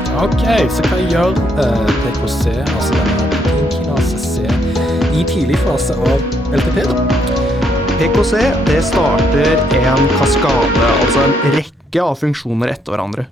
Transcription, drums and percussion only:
0.06 closed hi-hat
0.19 closed hi-hat
0.32 kick, closed hi-hat
0.45 closed hi-hat
0.58 closed hi-hat
0.71 closed hi-hat
0.84 kick, snare, closed hi-hat
0.97 closed hi-hat
1.10 closed hi-hat
1.23 closed hi-hat
1.36 kick, closed hi-hat
1.49 closed hi-hat
1.62 closed hi-hat
1.75 kick, closed hi-hat
1.88 kick, snare, closed hi-hat
2.02 closed hi-hat
2.15 closed hi-hat
2.28 closed hi-hat
2.41 kick, closed hi-hat
2.54 closed hi-hat
2.67 snare, closed hi-hat
2.80 closed hi-hat
2.93 kick, snare, closed hi-hat
3.06 snare, closed hi-hat
3.19 closed hi-hat
3.32 snare, closed hi-hat
3.45 kick, snare, closed hi-hat
3.58 closed hi-hat
3.71 closed hi-hat
3.84 closed hi-hat
3.97 kick, snare, closed hi-hat
4.10 closed hi-hat
4.23 closed hi-hat
4.36 closed hi-hat
4.49 kick, snare, closed hi-hat
4.62 closed hi-hat
4.75 closed hi-hat
4.88 closed hi-hat
5.01 kick, snare, closed hi-hat
5.15 closed hi-hat
5.28 closed hi-hat
5.41 closed hi-hat
5.54 kick, snare, closed hi-hat
5.67 closed hi-hat
5.80 closed hi-hat
5.93 closed hi-hat
6.06 kick, snare, closed hi-hat
6.19 closed hi-hat
6.32 closed hi-hat
6.45 closed hi-hat
6.58 kick, snare, closed hi-hat
6.71 closed hi-hat
6.84 closed hi-hat
6.97 closed hi-hat
7.10 kick, snare, closed hi-hat
7.23 closed hi-hat
7.36 closed hi-hat
7.49 closed hi-hat
7.62 kick, snare, closed hi-hat
7.75 closed hi-hat
7.88 snare, closed hi-hat
8.01 closed hi-hat
8.15 kick, snare, closed hi-hat
8.28 closed hi-hat
8.41 snare, closed hi-hat
8.54 closed hi-hat
8.67 kick, snare, closed hi-hat
8.80 closed hi-hat
8.93 snare, closed hi-hat
9.06 closed hi-hat
9.19 kick, snare, closed hi-hat
9.32 closed hi-hat
9.45 snare, closed hi-hat
9.58 closed hi-hat
9.71 kick, snare, closed hi-hat
9.84 snare, closed hi-hat
9.97 snare, closed hi-hat
10.10 snare, closed hi-hat
10.23 kick, snare, closed hi-hat
10.36 snare, closed hi-hat
10.49 snare, closed hi-hat
10.62 snare, closed hi-hat
10.75 kick, snare, closed hi-hat
10.82 snare
10.88 snare, closed hi-hat
10.95 snare
11.01 snare, closed hi-hat
11.08 snare
11.15 snare, closed hi-hat
11.21 snare
11.54 snare

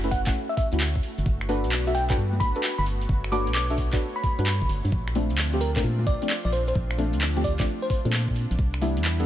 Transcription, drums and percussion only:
0.03 closed hi-hat, tambourine
0.11 kick, open hi-hat
0.26 kick, clap, closed hi-hat, tambourine
0.34 tambourine
0.50 tambourine
0.57 kick, open hi-hat
0.72 closed hi-hat, tambourine
0.80 clap, tambourine
0.95 kick, tambourine
1.03 open hi-hat
1.18 closed hi-hat, tambourine
1.26 kick, tambourine
1.41 finger snap, closed hi-hat, tambourine
1.49 open hi-hat, high conga
1.64 closed hi-hat, tambourine
1.72 clap, tambourine
1.87 closed hi-hat, tambourine
1.95 open hi-hat
2.10 kick, clap, closed hi-hat, tambourine
2.17 tambourine
2.33 tambourine, high conga
2.40 kick, open hi-hat
2.55 closed hi-hat, tambourine
2.63 clap, tambourine
2.79 tambourine
2.86 open hi-hat
3.01 closed hi-hat, tambourine
3.09 kick, tambourine
3.24 finger snap, closed hi-hat, tambourine
3.32 open hi-hat, high conga
3.47 closed hi-hat, tambourine
3.55 clap, tambourine
3.70 closed hi-hat, tambourine
3.78 kick, open hi-hat
3.93 kick, clap, closed hi-hat, tambourine
4.01 tambourine
4.16 tambourine
4.24 kick, open hi-hat
4.38 closed hi-hat, tambourine
4.46 clap, tambourine
4.61 kick, tambourine
4.69 open hi-hat
4.85 closed hi-hat, tambourine
4.92 kick, tambourine
5.07 finger snap, closed hi-hat, tambourine
5.15 open hi-hat, high conga
5.30 closed hi-hat, tambourine
5.38 clap, tambourine
5.53 closed hi-hat, tambourine
5.61 open hi-hat
5.76 kick, clap, closed hi-hat, tambourine
5.84 tambourine
5.99 tambourine, high conga
6.07 kick, open hi-hat
6.22 closed hi-hat, tambourine
6.30 clap, tambourine
6.45 tambourine
6.53 open hi-hat
6.67 closed hi-hat, tambourine
6.75 kick, tambourine
6.91 finger snap, closed hi-hat, tambourine
6.98 open hi-hat, high conga
7.13 closed hi-hat, tambourine
7.21 clap, tambourine
7.36 closed hi-hat, tambourine
7.44 kick, open hi-hat
7.59 kick, clap, closed hi-hat, tambourine
7.68 tambourine
7.83 tambourine
7.90 kick, open hi-hat
8.05 closed hi-hat, tambourine
8.13 clap, tambourine
8.28 kick, tambourine
8.36 open hi-hat
8.51 closed hi-hat, tambourine
8.59 kick, tambourine
8.73 finger snap, closed hi-hat, tambourine
8.82 open hi-hat, high conga
8.97 closed hi-hat, tambourine
9.04 clap, tambourine
9.20 closed hi-hat, tambourine

